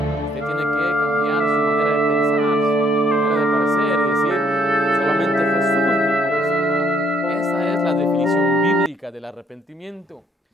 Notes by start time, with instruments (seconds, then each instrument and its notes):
Already playing: double bass section D2, cello section D3, viola section F3 A3, violin section A3 A4
0.16 violin section D4
0.41 bassoon D3, french horn section A3 D4, oboe F5, flute D6
1.40 oboe E5
2.38 oboe D5, flute D6
3.11 oboe C5
3.35 oboe A#4
4.29 bassoon C#3, french horn section G3 E4, oboe A4, flute G6
5.33 oboe E5, flute G6
6.30 bassoon D3, french horn section F3 D4, flute F6
7.23 bassoon F3
8.25 bassoon G3, oboe A#5, flute F6